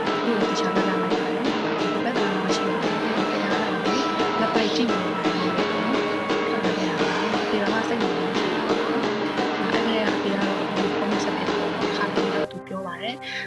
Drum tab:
CC |x-x-x-x-|x-x-x-x-|x-x-x-x-|x-x-x-x-|
SD |o-o-o-o-|o-o-o-o-|o-o-o-o-|o-o-o-o-|
BD |o-------|o-------|o-------|o-------|

CC |x-x-x-x-|x-x-x-x-|x-x-x-x-|x-x-x-x-|
SD |o-o-o-oo|o-o-o-o-|o-o-o-o-|o-o-o-o-|
BD |o-------|o-o-o-o-|o-o-o-o-|o-o-o-o-|

CC |x-x-x-x-|
SD |o-o-o-o-|
BD |o-o-o-o-|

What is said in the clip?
အဖေကိုတခြားပြပြလိုက်ပါတယ်ဘာပြဿနာမှမရှိပါဘူးလို့မတရားတာကိုလက်ပိုက်ကြည့်မနေနိုင်တော့လို့ပေါ့နော်ထွက်လာခဲ့တာပါလို့အဖေကမှစိတ်ဝင်နေဆိုပြီးတော့ပေါ့နော်အဲ့ခါကအဖေကတော့အခုဒီဖုန်းဆက်ဖြစ်ပြီပေါ့နော်တစ်ခါတလေတော့သူပြောပါတယ်